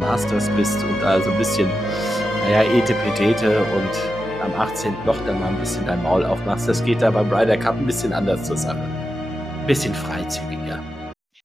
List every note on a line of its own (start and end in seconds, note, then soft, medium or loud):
0.00 1.79 G#1 medium
0.00 1.78 G#2 medium
0.00 1.79 G#2 medium
0.00 1.80 B3 medium
0.00 1.73 F4 medium
0.00 0.26 B4 loud
0.00 0.24 D#5 medium
0.00 2.57 F5 medium
0.00 0.23 B5 medium
0.07 0.25 F3 medium
0.07 0.25 G#3 medium
0.23 0.44 G#3 medium
0.23 0.44 B3 medium
0.23 1.83 C#5 loud
0.23 1.05 C#5 medium
0.23 1.83 C#6 medium
0.45 0.65 F3 medium
0.45 0.63 G#3 medium
0.63 0.83 G#3 medium
0.63 0.84 B3 medium
0.84 1.04 F3 medium
0.84 1.03 G#3 medium
1.03 1.23 G#3 medium
1.03 1.23 B3 medium
1.03 1.43 B4 medium
1.26 1.45 F3 medium
1.26 1.44 G#3 medium
1.41 1.64 G#3 medium
1.41 1.64 B3 medium
1.41 1.82 D#5 medium
1.65 4.98 A2 medium
1.65 1.84 F3 medium
1.65 1.84 G#3 medium
1.70 5.00 C4 medium
1.75 4.94 F4 soft
1.79 4.99 A1 medium
1.79 4.99 A2 medium
1.79 2.01 D#3 medium
1.79 2.01 D#4 medium
1.79 5.05 D#5 medium
1.79 2.63 F5 medium
1.83 3.06 C5 loud
1.83 3.02 C6 loud
2.03 2.23 F3 medium
2.03 2.23 F4 medium
2.22 2.43 D#3 medium
2.22 2.43 D#4 medium
2.42 2.63 F3 medium
2.42 2.63 F4 medium
2.63 2.82 D#3 medium
2.63 2.82 D#4 medium
2.63 3.41 G5 medium
2.83 3.03 F3 medium
2.83 3.03 F4 medium
3.03 3.24 D#3 medium
3.03 3.23 D#4 soft
3.03 3.45 D5 loud
3.03 3.43 D6 medium
3.22 3.43 F3 medium
3.22 3.43 F4 medium
3.42 3.61 D#3 medium
3.42 3.61 D#4 medium
3.42 4.23 C5 medium
3.42 3.81 F5 medium
3.42 4.22 C6 medium
3.62 3.82 F3 medium
3.62 3.82 F4 medium
3.81 4.02 D#3 medium
3.81 4.02 D#4 medium
3.81 4.22 D#5 medium
4.01 4.22 F3 soft
4.01 4.22 F4 medium
4.21 4.40 D#3 soft
4.21 4.40 D#4 soft
4.21 4.76 A4 medium
4.21 5.03 C5 medium
4.21 5.03 A5 medium
4.40 4.61 F3 soft
4.40 4.61 F4 soft
4.61 4.82 D#3 medium
4.61 4.82 D#4 soft
4.83 6.50 A#2 soft
4.83 5.02 F3 medium
4.83 5.03 F4 medium
4.91 6.54 A#3 soft
4.95 6.68 F4 soft
4.99 8.42 A#2 medium
4.99 6.70 D5 soft
4.99 5.86 F#5 medium
5.04 8.42 A#1 medium
5.04 6.24 A#2 medium
5.04 5.82 F3 medium
5.04 5.82 D4 medium
5.04 5.88 F#4 medium
5.04 5.44 D5 medium
5.47 5.87 D#5 medium
5.86 6.68 F3 medium
5.86 6.68 D4 medium
5.86 6.71 F4 medium
5.86 6.68 F5 soft
5.86 6.29 F5 medium
6.31 6.71 D5 soft
6.51 7.35 A#2 soft
6.56 7.39 A#3 soft
6.60 7.54 D#4 soft
6.60 7.56 D#5 soft
6.68 7.50 A#2 medium
6.68 7.53 D#3 soft
6.68 7.55 D#4 medium
6.68 7.55 F#4 medium
6.68 7.55 D#5 medium
6.68 7.54 F#5 soft
7.36 8.41 A#2 soft
7.41 8.32 A#3 soft
7.45 8.45 F4 soft
7.50 8.48 D5 soft
7.54 8.47 F3 soft
7.54 8.47 D4 soft
7.54 8.50 F4 medium
7.54 8.00 D5 soft
7.54 8.46 F5 medium
7.99 8.46 F5 medium
8.29 11.14 D#3 soft
8.33 11.14 A#3 soft
8.38 11.14 F#4 soft
8.42 11.14 D#3 soft
8.42 11.14 D#5 soft
8.42 11.14 D#5 medium
8.42 11.14 F#5 medium
8.47 11.14 D#2 soft
8.47 9.92 D#3 medium
8.47 11.14 F#3 soft
8.47 11.14 D#4 soft
8.47 11.14 D#4 medium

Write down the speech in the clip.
Masters bist und da so ein bisschen, naja, Etepetete und am 18. Loch da mal ein bisschen dein Maul aufmachst. Das geht da beim Ryder Cup ein bisschen anders zur Sache. Ein bisschen freizügiger.